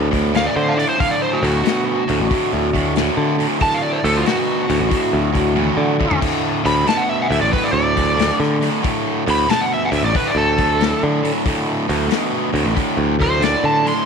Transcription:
Already playing: picked electric bass D2
0.11 overdriven electric guitar D2 A2, kick, open hi-hat
0.34 overdriven electric guitar D2 A2, electric slide guitar F5, snare, open hi-hat
0.46 electric slide guitar D5
0.56 picked electric bass D3, electric slide guitar C5
0.69 electric slide guitar F5
0.76 overdriven electric guitar D2 A2, electric slide guitar D5, open hi-hat
0.89 electric slide guitar C5
0.97 overdriven electric guitar D2 A2, electric slide guitar F5, kick, open hi-hat
1.11 electric slide guitar D5
1.22 electric slide guitar C5
1.33 electric slide guitar F#4
1.43 overdriven electric guitar D2 A2, picked electric bass D2, open hi-hat
1.63 overdriven electric guitar D2 B2, snare, open hi-hat
2.08 overdriven electric guitar D2 A2, picked electric bass D2, open hi-hat
2.20 picked electric bass A1
2.30 overdriven electric guitar D2 A2, kick, open hi-hat
2.53 picked electric bass D2
2.73 overdriven electric guitar D2 A2, kick, open hi-hat
2.96 overdriven electric guitar D2 A2, snare, open hi-hat
3.17 picked electric bass D3
3.39 overdriven electric guitar D2 A2, open hi-hat
3.60 overdriven electric guitar D2 A2, electric slide guitar A5, kick, open hi-hat
3.74 electric slide guitar F5
3.82 electric slide guitar D5
3.92 electric slide guitar C5
4.04 overdriven electric guitar D2 A2, picked electric bass D2, electric slide guitar A4, open hi-hat
4.17 electric slide guitar F4
4.25 overdriven electric guitar D2 B2, electric slide guitar F#4, snare, open hi-hat
4.68 overdriven electric guitar D2 A2, picked electric bass D2, open hi-hat
4.80 picked electric bass A1
4.90 overdriven electric guitar D2 A2, kick, open hi-hat
5.13 picked electric bass D2
5.33 overdriven electric guitar D2 A2, kick, open hi-hat
5.55 overdriven electric guitar D2 A2, high tom
5.77 picked electric bass D3
5.99 overdriven electric guitar D2 A2, kick
6.11 floor tom
6.21 overdriven electric guitar D2 A2, kick, open hi-hat, crash
6.64 overdriven electric guitar D2 A2, picked electric bass D2, electric slide guitar B5, open hi-hat
6.85 overdriven electric guitar D2 B2, electric slide guitar A5, snare, open hi-hat
6.97 electric slide guitar F#5
7.09 electric slide guitar E5
7.22 electric slide guitar F#5
7.29 overdriven electric guitar D2 A2, picked electric bass D2, electric slide guitar E5, open hi-hat
7.41 picked electric bass A1, electric slide guitar D5
7.51 overdriven electric guitar D2 A2, electric slide guitar B4, kick, open hi-hat
7.64 electric slide guitar D5
7.73 picked electric bass D2, electric slide guitar D5
7.95 overdriven electric guitar D2 A2, kick, open hi-hat
8.16 overdriven electric guitar D2 A2, open hi-hat
8.21 snare
8.40 picked electric bass D3, snare
8.61 overdriven electric guitar D2 A2, open hi-hat
8.82 overdriven electric guitar D2 A2, kick, open hi-hat
9.26 overdriven electric guitar D2 A2, picked electric bass D2, open hi-hat
9.30 electric slide guitar B5
9.48 overdriven electric guitar D2 B2, electric slide guitar A5, snare, open hi-hat
9.61 electric slide guitar F#5
9.74 electric slide guitar E5
9.85 electric slide guitar F#5
9.91 overdriven electric guitar D2 A2, picked electric bass D2, open hi-hat
9.96 electric slide guitar E5
10.03 picked electric bass A1, electric slide guitar D5
10.13 overdriven electric guitar D2 A2, electric slide guitar B4, kick, open hi-hat
10.28 electric slide guitar D5
10.35 picked electric bass D2, electric slide guitar A4
10.56 overdriven electric guitar D2 A2, kick, open hi-hat
10.79 overdriven electric guitar D2 A2, snare, open hi-hat
11.03 picked electric bass D3
11.22 overdriven electric guitar D2 A2, open hi-hat
11.45 overdriven electric guitar D2 A2, kick, open hi-hat
11.88 overdriven electric guitar D2 A2, picked electric bass D2, open hi-hat
12.08 overdriven electric guitar D2 B2, snare, open hi-hat
12.53 overdriven electric guitar D2 A2, picked electric bass D2, open hi-hat
12.64 picked electric bass A1
12.74 overdriven electric guitar D2 A2, kick, open hi-hat
12.97 picked electric bass D2
13.19 overdriven electric guitar D2 A2, electric slide guitar C5, kick, open hi-hat
13.40 overdriven electric guitar D2 A2, electric slide guitar D5, snare, open hi-hat
13.64 picked electric bass D3, electric slide guitar A5
13.83 overdriven electric guitar D2 A2, open hi-hat
13.88 electric slide guitar C6

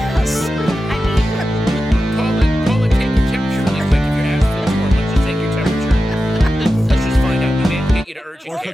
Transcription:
Already playing: picked electric bass C2, distorted electric guitar C3 C4
0.09 lead electric guitar E5
0.16 picked electric bass D2, distorted electric guitar D3 D4, kick, open hi-hat
0.22 lead electric guitar C5
0.35 lead electric guitar A4
0.41 picked electric bass D#2, distorted electric guitar D#3 D#4
0.47 lead electric guitar C5
0.55 lead electric guitar A4, snare
0.66 picked electric bass A1, distorted electric guitar A2 A3, snare, open hi-hat
0.72 lead electric guitar G4
0.91 picked electric bass G1, distorted electric guitar G2 G3, lead electric guitar A4, kick
1.05 kick
1.17 picked electric bass A1, distorted electric guitar A2 A3, kick, crash
1.66 picked electric bass D2, distorted electric guitar D3 D4, snare, open hi-hat
1.91 picked electric bass A1, distorted electric guitar A2 A3, kick, snare
2.16 open hi-hat
2.41 picked electric bass D#2, distorted electric guitar D#3 D#4, kick
2.66 picked electric bass A1, distorted electric guitar A2, snare, open hi-hat
2.91 picked electric bass C2, distorted electric guitar C3 C4, kick
3.17 kick, open hi-hat
3.66 picked electric bass G1, distorted electric guitar G2 G3, snare, open hi-hat
3.91 picked electric bass D2, distorted electric guitar D3 D4, kick
4.16 open hi-hat
4.41 picked electric bass A1, distorted electric guitar A2 A3, kick
4.66 picked electric bass G1, distorted electric guitar G2 G3, snare, open hi-hat
4.91 picked electric bass A1, distorted electric guitar A2 A3, kick
5.16 picked electric bass A1, distorted electric guitar A2 A3, kick, open hi-hat
5.66 picked electric bass D2, distorted electric guitar D3 D4, snare, open hi-hat
5.90 picked electric bass A1, distorted electric guitar A2 A3, kick, snare
6.16 open hi-hat
6.40 picked electric bass D#2, distorted electric guitar D#3 D#4, kick
6.65 picked electric bass A1, distorted electric guitar A2, snare, open hi-hat
6.90 picked electric bass C2, distorted electric guitar C3 C4, kick
7.15 kick, open hi-hat
7.64 picked electric bass G1, distorted electric guitar G2 G3, snare, open hi-hat
7.89 picked electric bass D2, distorted electric guitar D3 D4, kick

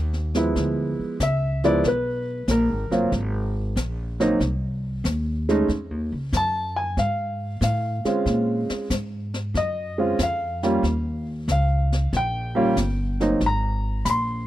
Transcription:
Already playing: upright bass D#2
0.13 snare
0.34 grand piano F3 G#3 B3 E4, snare
0.56 upright bass D2, brush sweep, kick, snare
0.99 muted upright bass stroke
1.20 upright bass C#2, grand piano E5, kick, snare, hi-hat pedal
1.64 grand piano F3 G#3 B3 E4 D5, snare
1.84 upright bass B1, grand piano B4, brush sweep, kick, snare
2.48 upright bass A#1, grand piano A#4, kick, snare, hi-hat pedal
2.69 upright bass G#1
2.90 upright bass F1, grand piano F#3 A#3 C4 F4, snare
3.12 upright bass G#1, brush sweep, kick, snare
3.76 upright bass A#1, kick, snare, hi-hat pedal
4.20 grand piano F#3 A#3 C4 D#4, snare
4.40 upright bass C2, brush sweep, kick, snare
5.04 upright bass D#2, kick, snare, hi-hat pedal
5.49 grand piano G#3 A3 C#4 D#4, snare
5.68 upright bass F2, brush sweep, kick, snare
5.90 upright bass D#2
6.12 upright bass C#2
6.33 upright bass F#2, kick, snare, hi-hat pedal
6.37 grand piano A5
6.76 grand piano G#5
6.97 upright bass G#2, grand piano F5, brush sweep, kick, snare
7.61 upright bass A2, grand piano F5, kick, snare, hi-hat pedal
8.05 grand piano G#3 C4 C#4 F4, muted upright bass stroke, snare
8.26 upright bass A#2, brush sweep, kick, snare
8.70 muted upright bass stroke, snare
8.90 upright bass G#2, kick, snare, hi-hat pedal
9.34 snare
9.54 upright bass F#2, grand piano D#5, brush sweep, kick, snare
9.98 grand piano G#3 C4 C#4 F4
10.19 upright bass F2, kick, snare, hi-hat pedal
10.23 grand piano F5
10.63 grand piano G3 A#3 C#4 F4, snare
10.83 upright bass D#2, brush sweep, kick, snare
11.48 upright bass C#2, grand piano F5, kick, snare, hi-hat pedal
11.92 snare
12.13 upright bass A#1, brush sweep, kick, snare
12.17 grand piano G5
12.55 grand piano G3 A#3 C#4 F4
12.76 upright bass G1, kick, snare, hi-hat pedal
13.20 grand piano F#3 A#3 C4 D#4, snare
13.40 upright bass G#1, brush sweep, kick, snare
13.46 grand piano A#5
14.05 upright bass A#1, grand piano B5, kick, snare, hi-hat pedal
14.10 grand piano C6

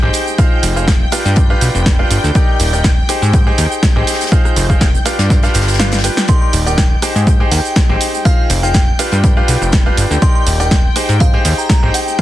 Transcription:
Already playing: analog synth pad G5 G6
0.03 analog synth bass G#1, grand piano D#4 G4 G#4 C5 G5
0.13 closed hi-hat, open hi-hat, shaker
0.28 shaker
0.38 grand piano D#4 F4 G#4 C5 F5, kick, closed hi-hat, shaker
0.63 analog synth bass F1, closed hi-hat, open hi-hat, shaker
0.76 grand piano D#4 F4 G#4 C5 F5, shaker
0.88 kick, snare, closed hi-hat, shaker
1.12 grand piano D4 F4 G4 B4 F5, cross-stick, closed hi-hat, open hi-hat, shaker
1.25 analog synth bass G2, closed hi-hat, shaker
1.36 kick, closed hi-hat, shaker
1.50 grand piano D4 F4 G4 B4 F5
1.61 analog synth bass B1, closed hi-hat, open hi-hat, shaker
1.75 analog synth bass F1, shaker
1.86 kick, snare, closed hi-hat, shaker
1.99 grand piano D4 F4 G4 B4 F5
2.11 analog synth bass G1, closed hi-hat, open hi-hat, shaker
2.24 analog synth bass D2, snare, shaker
2.35 grand piano D#4 G4 A#4 D5 G5, kick, closed hi-hat, shaker
2.59 analog synth bass D#1, closed hi-hat, open hi-hat, shaker
2.73 grand piano D#4 G4 A#4 D5 G5, closed hi-hat, shaker
2.84 kick, snare, closed hi-hat, shaker
3.09 grand piano D#4 G4 G#4 C5 G5, closed hi-hat, open hi-hat, shaker
3.22 analog synth bass G#2, closed hi-hat, shaker
3.33 kick, closed hi-hat, shaker
3.47 grand piano D#4 G4 G#4 C5 G5
3.58 analog synth bass D#2, closed hi-hat, open hi-hat, shaker
3.72 shaker
3.83 kick, snare, closed hi-hat, shaker
3.96 analog synth bass G#1, grand piano D#4 G4 G#4 C5 G5
4.07 snare, closed hi-hat, open hi-hat, shaker
4.14 snare, closed hi-hat
4.21 snare, closed hi-hat, shaker
4.26 snare, closed hi-hat
4.32 grand piano D#4 F4 G#4 C5 F5, kick, closed hi-hat, shaker
4.45 cross-stick, shaker
4.56 analog synth bass F1, closed hi-hat, open hi-hat, shaker
4.70 grand piano D#4 F4 G#4 C5 F5, kick, shaker
4.80 kick, snare, closed hi-hat, shaker
4.95 shaker
5.05 grand piano D4 F4 G4 B4 F5, cross-stick, snare, closed hi-hat, open hi-hat, shaker
5.19 analog synth bass G2, snare, closed hi-hat, shaker
5.30 kick, snare, closed hi-hat, shaker
5.43 grand piano D4 F4 G4 B4 F5, snare, closed hi-hat, shaker
5.54 analog synth bass G1, snare, closed hi-hat, open hi-hat, shaker
5.61 snare, closed hi-hat
5.67 snare, closed hi-hat, shaker
5.74 snare, closed hi-hat
5.79 grand piano D4 F4 G4 B4 F5, snare, shaker
5.92 snare, closed hi-hat, shaker
5.98 snare, closed hi-hat
6.04 grand piano D4 F4 G4 B4 G5, closed hi-hat, open hi-hat, shaker
6.17 snare, shaker
6.28 grand piano D#4 G4 A#4 D5 G5, analog synth pad G5 G6, synth bell C6, kick, closed hi-hat, shaker
6.42 synth bell C6
6.53 analog synth bass D#1, closed hi-hat, open hi-hat, shaker
6.66 grand piano D#4 G4 A#4 D5 G5, synth bell G5, closed hi-hat, shaker
6.78 kick, snare, closed hi-hat, shaker
7.02 grand piano D#4 G4 G#4 C5 G5, cross-stick, closed hi-hat, open hi-hat, shaker
7.16 analog synth bass G#2, closed hi-hat, shaker
7.27 kick, closed hi-hat, shaker
7.40 grand piano D#4 G4 G#4 C5 G5
7.51 analog synth bass D#2, synth bell G5, closed hi-hat, open hi-hat, shaker
7.65 shaker
7.76 kick, snare, closed hi-hat, shaker
7.89 analog synth bass G#1, grand piano D#4 G4 G#4 C5 G5
8.00 closed hi-hat, open hi-hat, shaker
8.14 shaker
8.25 grand piano D#4 F4 G#4 C5 F5, synth bell F5, kick, closed hi-hat, shaker
8.50 analog synth bass F1, closed hi-hat, open hi-hat, shaker
8.63 grand piano D#4 F4 G#4 C5 F5, synth bell G5, shaker
8.74 synth bell G5, kick, snare, closed hi-hat, shaker
8.99 grand piano D4 F4 G4 B4 F5, closed hi-hat, open hi-hat, shaker
9.12 analog synth bass G2, closed hi-hat, shaker
9.24 kick, closed hi-hat, shaker
9.37 grand piano D4 F4 G4 B4 F5
9.48 analog synth bass B1, closed hi-hat, open hi-hat, shaker
9.61 analog synth bass F1, shaker
9.72 kick, snare, closed hi-hat, shaker
9.86 grand piano D4 F4 G4 B4 F5
9.97 analog synth bass G1, closed hi-hat, open hi-hat, shaker
10.10 analog synth bass D2, snare, shaker
10.22 grand piano D#4 G4 A#4 D5 G5, synth bell C6, kick, closed hi-hat, shaker
10.35 synth bell C6
10.47 analog synth bass D#1, closed hi-hat, open hi-hat, shaker
10.60 grand piano D#4 G4 A#4 D5 G5, synth bell G5, closed hi-hat, shaker
10.71 kick, snare, closed hi-hat, shaker
10.96 grand piano D#4 G4 G#4 C5 G5, cross-stick, closed hi-hat, open hi-hat, shaker
11.09 analog synth bass G#2, closed hi-hat, shaker
11.20 synth bell F5, kick, closed hi-hat, shaker
11.34 grand piano D#4 G4 G#4 C5 G5
11.45 analog synth bass D#2, closed hi-hat, open hi-hat, shaker
11.58 synth bell A#5, shaker
11.69 synth bell A#5, kick, snare, closed hi-hat, shaker
11.83 analog synth bass G#1, grand piano D#4 G4 G#4 C5 G5
11.94 synth bell G5, closed hi-hat, open hi-hat, shaker
12.08 shaker
12.19 closed hi-hat

